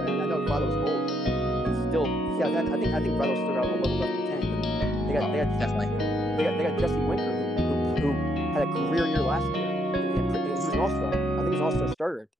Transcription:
0.00 1.66 C#3 medium
0.00 1.67 F#3 medium
0.00 0.09 B3 soft
0.00 0.47 B3 medium
0.00 1.62 B3 medium
0.00 1.66 C#4 medium
0.00 0.48 D#4 medium
0.00 0.86 D#4 medium
0.00 1.27 F#4 medium
0.00 1.68 A#4 medium
0.00 1.65 C#5 medium
0.00 1.26 D#5 medium
0.00 1.62 F5 medium
0.00 1.62 D#6 medium
0.07 2.05 F#3 medium
0.07 0.45 B3 medium
0.07 0.44 G#4 medium
0.46 0.81 G#1 medium
0.46 1.26 B3 medium
0.46 1.23 D#4 medium
0.46 1.22 B4 medium
0.87 1.08 C#4 medium
1.08 1.74 D#4 medium
1.26 1.60 C2 medium
1.26 2.44 B3 medium
1.26 1.64 F#4 medium
1.26 1.67 D#5 loud
1.65 2.17 B1 loud
1.65 4.78 A#3 medium
1.65 4.78 C#4 medium
1.65 2.45 D#4 medium
1.65 2.35 F#4 medium
1.65 2.40 C#5 loud
1.65 4.78 D#5 medium
1.65 4.78 A#5 medium
2.05 3.23 F#3 medium
2.27 muted fingered electric bass stroke soft
2.38 2.44 A4 medium
2.44 3.63 A#3 medium
2.44 3.20 D#4 medium
2.44 3.26 A#4 medium
2.67 muted fingered electric bass stroke soft
2.84 3.18 A#1 medium
2.84 4.02 D#4 medium
3.23 5.21 F#3 medium
3.23 3.61 F#4 medium
3.23 3.64 D#5 medium
3.62 3.84 G#3 medium
3.62 4.39 F4 medium
3.62 4.38 C#5 medium
3.62 muted fingered electric bass stroke soft
3.84 4.00 F#1 medium
3.84 4.41 A#3 medium
4.02 6.00 D#4 medium
4.42 4.75 A1 medium
4.42 4.63 G#3 medium
4.63 4.90 A#3 soft
4.80 5.15 G#1 loud
4.80 7.97 G#2 medium
4.80 5.96 A#3 medium
4.80 5.96 B3 soft
4.80 5.90 F#4 medium
4.80 7.94 G#4 medium
4.80 5.96 D#5 medium
4.80 7.94 F#5 medium
4.80 7.94 G#5 medium
5.21 6.39 F#3 medium
5.43 6.36 G#1 medium
5.60 6.78 B3 medium
5.92 5.99 A#4 medium
5.98 7.18 D#4 medium
5.98 6.37 D#4 medium
5.98 6.36 B4 medium
6.38 8.36 F#3 medium
6.38 6.77 D#4 medium
6.38 6.79 A#4 medium
6.78 7.12 F#1 medium
6.78 7.57 B3 medium
6.78 7.54 B3 medium
6.78 7.53 G#4 medium
7.18 9.00 D#4 medium
7.56 7.91 E2 medium
7.56 8.06 B3 medium
7.56 7.95 F#4 medium
7.56 7.98 D#5 medium
7.96 8.48 D#2 loud
7.96 10.73 D#3 medium
7.96 9.12 F#3 medium
7.96 8.76 C#4 soft
7.96 10.71 D#4 medium
7.96 8.73 F4 medium
7.96 8.78 C#5 medium
7.96 10.71 F5 medium
7.96 10.71 C#6 medium
8.36 9.55 F#3 medium
8.58 muted fingered electric bass stroke soft
8.75 8.97 B3 medium
8.75 9.52 C#4 medium
8.75 9.57 A#4 medium
8.97 9.93 C#4 medium
8.97 muted fingered electric bass stroke soft
9.15 9.49 C#2 medium
9.15 10.33 F4 medium
9.54 11.52 F#3 medium
9.54 9.92 F#4 medium
9.54 9.95 D#5 medium
9.94 10.30 F#3 medium
9.94 11.92 C#4 medium
9.94 10.30 C#4 soft
9.94 10.70 F4 medium
9.94 10.76 C#5 medium
9.94 muted fingered electric bass stroke soft
10.16 10.31 B1 medium
10.34 10.82 F4 medium
10.72 11.07 C#2 loud
10.72 11.12 C#3 medium
10.72 11.11 F#4 medium
10.72 11.95 C#5 medium
10.72 11.10 D#5 medium
10.72 11.95 F#5 medium
10.72 11.95 D#6 medium
11.12 11.46 C#2 loud
11.12 11.95 C#3 medium
11.12 11.95 F#3 medium
11.12 11.95 B3 medium
11.12 11.92 D#4 medium
11.12 11.89 F#4 medium
11.12 11.94 C#5 medium
11.53 11.95 F#3 medium
11.74 11.95 B1 medium
11.91 11.95 B4 medium

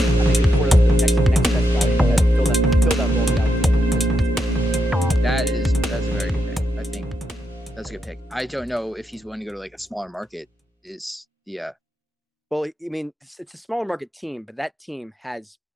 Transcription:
0.00 0.70 A#1 loud
0.00 10.92 A#3 medium
0.00 10.92 C#4 medium
0.00 5.06 F4 medium
0.00 5.08 C5 medium
0.00 10.97 C5 medium
0.08 mid tom medium
0.26 mid tom medium
0.35 closed hi-hat medium
0.44 kick medium
0.53 mid tom medium
0.71 1.43 A#1 loud
0.71 kick loud
0.71 closed hi-hat medium
0.71 mid tom medium
0.90 mid tom medium
0.99 closed hi-hat soft
1.08 closed hi-hat medium
1.17 mid tom medium
1.26 kick medium
1.36 closed hi-hat soft
1.36 mid tom medium
1.45 1.98 A#1 loud
1.45 snare loud
1.45 closed hi-hat medium
1.54 mid tom medium
1.81 closed hi-hat medium
1.81 mid tom medium
1.99 2.16 G#1 loud
1.99 mid tom medium
2.18 2.89 A#1 medium
2.18 kick loud
2.18 closed hi-hat medium
2.18 mid tom soft
2.46 closed hi-hat soft
2.46 mid tom soft
2.54 closed hi-hat medium
2.64 mid tom medium
2.73 kick loud
2.82 closed hi-hat soft
2.82 mid tom soft
2.91 3.63 A#1 medium
2.91 snare loud
2.91 closed hi-hat medium
3.09 mid tom soft
3.28 closed hi-hat medium
3.28 mid tom medium
3.37 kick medium
3.46 mid tom soft
3.64 4.36 A#1 loud
3.64 kick loud
3.64 closed hi-hat medium
3.73 mid tom soft
3.92 closed hi-hat soft
3.92 mid tom medium
4.01 closed hi-hat medium
4.10 mid tom soft
4.19 kick medium
4.37 4.91 A#1 loud
4.37 snare loud
4.37 closed hi-hat medium
4.37 mid tom soft
4.55 mid tom medium
4.74 closed hi-hat medium
4.74 mid tom soft
4.92 5.09 F2 loud
5.02 closed hi-hat soft
5.02 mid tom soft
5.10 5.82 A#1 loud
5.10 10.92 D#4 medium
5.10 10.93 F5 medium
5.10 kick loud
5.10 closed hi-hat medium
5.10 mid tom soft
5.29 mid tom medium
5.38 closed hi-hat soft
5.47 closed hi-hat medium
5.65 kick loud
5.75 closed hi-hat soft
5.75 mid tom soft
5.83 6.55 A#1 medium
5.83 snare loud
5.83 closed hi-hat medium
5.93 mid tom medium
6.11 mid tom soft
6.20 closed hi-hat medium
6.29 kick medium
6.34 mid tom soft
6.57 7.28 A#1 loud
6.57 kick loud
6.57 closed hi-hat medium
6.57 mid tom medium
6.85 closed hi-hat soft
6.93 closed hi-hat medium
7.03 mid tom medium
7.11 kick medium
7.21 closed hi-hat soft
7.21 mid tom medium
7.30 7.83 A#1 medium
7.30 snare loud
7.30 closed hi-hat medium
7.39 mid tom soft
7.66 closed hi-hat medium
7.66 mid tom soft
7.85 8.02 G#1 loud
7.85 mid tom medium
8.03 8.75 A#1 loud
8.03 kick loud
8.03 closed hi-hat medium
8.03 mid tom medium
8.31 closed hi-hat soft
8.31 mid tom soft
8.33 mid tom soft
8.35 mid tom soft
8.38 closed hi-hat medium
8.38 mid tom soft
8.49 mid tom medium
8.58 kick medium
8.68 closed hi-hat soft
8.68 mid tom medium
8.76 9.48 A#1 medium
8.76 snare loud
8.76 closed hi-hat medium
8.95 mid tom medium
9.13 closed hi-hat medium
9.13 mid tom medium
9.22 kick medium
9.31 mid tom medium
9.50 10.21 A#1 loud
9.50 kick loud
9.50 closed hi-hat medium
9.59 mid tom medium
9.77 closed hi-hat soft
9.77 mid tom medium
9.86 closed hi-hat medium
9.96 mid tom medium
10.04 kick medium
10.14 closed hi-hat soft
10.23 10.94 A#1 medium
10.23 snare loud
10.23 closed hi-hat medium
10.23 mid tom medium
10.41 mid tom medium
10.59 closed hi-hat medium
10.59 mid tom medium
10.87 closed hi-hat soft
10.87 mid tom medium

